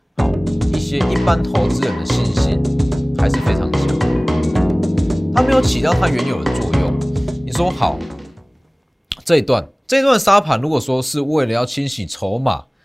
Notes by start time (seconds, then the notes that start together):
0.18 F#1 E3 A#3 D#4 G#4, kick, low conga, shaker
0.34 high bongo
0.47 high bongo, low bongo, shaker
0.61 kick, low bongo, shaker
0.74 high bongo, low conga, shaker
0.98 B1 F#3 B3 D#4, kick, cross-stick, shaker
1.03 G#4
1.15 cross-stick, shaker
1.28 kick, low conga, shaker
1.55 B1, kick, cross-stick, shaker
1.70 low bongo, shaker
1.82 cross-stick, high bongo, shaker
2.10 B1, cross-stick, low bongo, shaker
2.25 shaker
2.35 C#2 E3 B3 C#4, kick, low conga, shaker
2.40 G#4
2.52 high bongo
2.65 high bongo, low bongo, shaker
2.79 kick, low bongo, shaker
2.92 high bongo, low conga, shaker
3.19 C#2, kick, shaker
3.34 cross-stick, shaker
3.44 E2 E3 G#3 D#4, kick, low conga, shaker
3.49 F#4
3.74 C#2 C#4 A#4, cross-stick, shaker
3.88 D#4 B4, low bongo, shaker
4.01 B1 B3 G#4, kick, cross-stick, high bongo, shaker
4.16 A#3 F#4
4.28 D#2, cross-stick, low bongo, shaker
4.43 G#3 E4, shaker
4.54 F#2 E3 A#3 D#4 G#4, kick, low conga, shaker
4.70 high bongo
4.83 high bongo, low bongo, shaker
4.98 kick, low bongo, shaker
5.10 high bongo, low conga, shaker
5.35 B1 F#3 B3 D#4, kick, cross-stick, shaker
5.40 G#4
5.52 cross-stick, shaker
5.64 kick, low conga, shaker
5.92 B1, kick, cross-stick, shaker
6.07 low bongo, shaker
6.19 cross-stick, high bongo, shaker
6.46 B1, cross-stick, low bongo, shaker
6.61 shaker
6.71 C#2 E3 B3 C#4, kick, cross-stick, low conga, shaker
6.76 G#4
6.88 high bongo
7.01 high bongo, low bongo, shaker
7.16 kick, low bongo, shaker
7.28 high bongo, low conga, shaker
7.55 C#2, kick, cross-stick, shaker
7.70 cross-stick, shaker
7.80 E2 E3 G#3 D#4, kick, snare, low conga, shaker
7.85 F#4
8.01 snare
8.10 C#2, shaker
8.19 snare
8.25 low bongo, shaker
8.37 B1, kick, mid tom, high bongo, shaker
8.55 floor tom
8.64 D#2, low bongo, shaker
8.73 floor tom
8.79 shaker